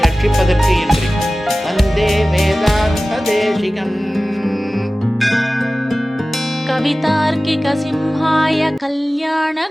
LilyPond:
<<
  \new Staff \with { instrumentName = "Upright piano" } { \time 6/8 \key f \dorian \tempo 4. = 68 aes''4 bes''8 aes''4 f''8 | ees''2 r4 | r2. | r2. |
r2. | }
  \new Staff \with { instrumentName = "Twelve-string acoustic guitar" } { \time 6/8 \key f \dorian <aes, ees aes c' ees' aes'>8 <aes c' ees' aes'>8 <aes c' ees' aes'>16 <aes c' ees' aes'>16 <aes, ees aes c' ees' aes'>8 <aes c' ees' aes'>8 <aes c' ees' aes'>16 <aes c' ees' aes'>16 | <ees g bes ees' g'>8 <g bes ees' g'>8 <g bes ees' g'>16 <bes ees' g'>16 <ees g bes ees' g'>8 <g bes ees' g'>8 <g bes ees' g'>16 <bes ees' g'>16 | r2. | r2. |
r2. | }
  \new Staff \with { instrumentName = "Steel-string acoustic guitar" } { \time 6/8 \key f \dorian << { r2. | r2. | aes8 c'8 aes2 | bes8 c'8 bes8 bes16 c'8. ees'8 |
c'8 ees'8 c'8 ees'4 aes'8 | } \\ { r2. | r2. | f,4. g,8 aes,8 bes,8 | c4. ees4. |
aes,4. ees4. | } >> }
  \new Staff \with { instrumentName = "Upright bass" } { \clef bass \time 6/8 \key f \dorian aes,,4. aes,,8 r4 | ees,4. ees,8 r4 | r2. | r2. |
r2. | }
  \new DrumStaff \with { instrumentName = "Drums" } \drummode { \time 6/8 <hh bd>8 hh8 hh8 <hh sn>8 hh8 hh8 | <hh bd>8 hh8 hh8 <hh bd sn>8 hh8 hh8 | r4. r4. | r4. r4. |
r4. r4. | }
>>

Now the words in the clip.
ரட்சிப்பதற்கு என்று. வந்தே வேதாந்த தேசிகம். கவிதார்க்கிக சிம்ஹாய கல்யாண